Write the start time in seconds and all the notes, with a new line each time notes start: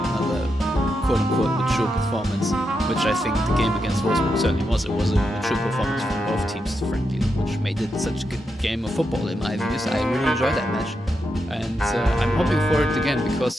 Already playing: F4
0.04 C2, kick, snare, hi-hat pedal, ride
0.20 F3 G#3 C4 C#4 G#4, snare, ride
0.32 C#2, kick, ride
0.60 D#2 D#4, kick, snare, hi-hat pedal, ride
0.74 F3 G#3 C4 C#4 G#4, kick, ride
0.87 F2, kick, ride
1.03 C4, kick
1.14 G#2, kick, snare, hi-hat pedal, ride
1.29 E3 G3 A#3 C4 G4, ride
1.42 C3 E4, kick, ride
1.58 C4
1.70 A#2, kick, snare, hi-hat pedal, ride
1.86 A#3, ride
1.97 G#2, kick, ride
2.24 G2, kick, snare, hi-hat pedal, ride
2.40 D#3 F3 G#3 C4 F4, ride
2.52 F2 C4, kick, ride
2.67 C#4
2.78 D#2 D#4, kick, snare, hi-hat pedal, ride
2.95 D3 F#3 A3 C4 F4 F#4, snare, ride
3.07 D2 F#4, kick
3.23 D4
3.34 B1 E4, kick, snare, hi-hat pedal, ride
3.49 F3 G3 A#3 C#4 D#4 F#4, kick
3.61 A#1 F4, kick, ride
3.80 A#3
3.89 G1 C#4, kick, snare, hi-hat pedal, ride
4.04 E3 G3 A#3 C4 F4 G4, muted upright bass stroke
4.16 C2 E4, kick, ride
4.33 E3 G3 A#3 C4 G4, muted upright bass stroke
4.44 E2, hi-hat pedal, mid tom
4.60 mid tom
4.71 F2, brush sweep, kick, snare, crash
4.88 F3 G#3 C4 D#4 G#4
4.99 G2, kick, snare, hi-hat pedal
5.15 G#2 G#3, kick, crash
5.27 G#2, brush sweep
5.43 A#2 A#3
5.54 C3, kick, snare, hi-hat pedal
5.70 C3 C4, snare
5.81 A#2 C#3 C#4, brush sweep, kick, snare
5.98 G#2 G#3, snare
6.09 G#2, kick, snare, hi-hat pedal
6.26 F3 G#3 A#3 C#4 G#4, snare
6.37 F2, brush sweep, kick, snare
6.53 muted upright bass stroke
6.65 C#2, kick, snare, hi-hat pedal
6.81 F3 G#3 C4 D#4 G4
6.93 C2, brush sweep, kick, snare
7.21 G1, kick, snare, hi-hat pedal
7.36 F3 G#3 C4 D#4 G#4
7.49 G#1, brush sweep, kick, snare
7.76 A#1, kick, snare, hi-hat pedal
7.92 F3 G#3 C4 D#4 G4, snare
8.03 C2, brush sweep, kick, snare
8.31 C#2, kick, snare, hi-hat pedal
8.47 snare
8.59 D#2, brush sweep, kick, snare
8.85 F2 F3 G#3 C4 D#4 G#4, kick, snare, hi-hat pedal
8.96 D#2
9.02 C2, snare
9.13 A#2 F3 G#3 A#3 C#4 G#4, brush sweep, kick, snare
9.41 G2 F3 G#3 A#3 C#4 G4, kick, snare, hi-hat pedal
9.58 A#2 A#3, snare
9.69 G#2, brush sweep, kick, snare
9.86 C3 C4, snare, ride
9.96 D#2, hi-hat pedal
10.12 C#3 C#4, snare
10.24 F2 D#3 D#4, brush sweep, kick, snare
10.41 A#2 A#3
10.52 G2, kick, snare, hi-hat pedal
10.67 F3 G#3 A#3 C#4 G#4
10.80 G#2, brush sweep, kick, snare
11.07 D#2, kick, snare, hi-hat pedal
11.22 F3 G#3 C4 D#4 F4
11.34 F2, brush sweep, kick, snare
11.62 C#2, kick, snare, hi-hat pedal
11.78 G#2 G#3, kick, snare
11.90 C2, brush sweep, kick, snare
12.05 A#2 A#3, kick, crash
12.17 G1, hi-hat pedal
12.34 C3 F3 G#3 C4 D#4 G#4
12.45 G#1 D#3 D#4, brush sweep, kick, snare
12.73 A#1, kick, snare, hi-hat pedal
12.82 G#1
12.89 F1 F3 G#3 C4 D#4 G#4, snare
13.01 C2, brush sweep, kick, snare
13.15 F3 G#3 C4 D#4 G#4, snare
13.28 D#2, kick, snare, hi-hat pedal
13.45 snare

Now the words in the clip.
another quote unquote mature performance which I think the game against Wolfsburg certainly was. It was a mature performance from both teams, frankly, which made it such a good game of football in my views. I really enjoyed that match. And uh, I'm hoping for it again because